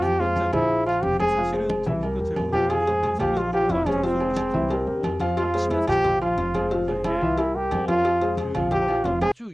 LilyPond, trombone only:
\new Staff \with { instrumentName = "Trombone" } { \time 4/4 \key f \minor \tempo 4 = 180 g'8 f'4 e'4 f'8 g'8 aes'8~ | aes'8 r2. g'8 | aes'4. g'8 f'8 g'8 e'8 des'8 | c'2. r4 |
f'4 e'8 g'4 f'4. | r4 f'4 e'8 g'4 f'8~ | f'4 r4 g'4 f'8 aes'8 | }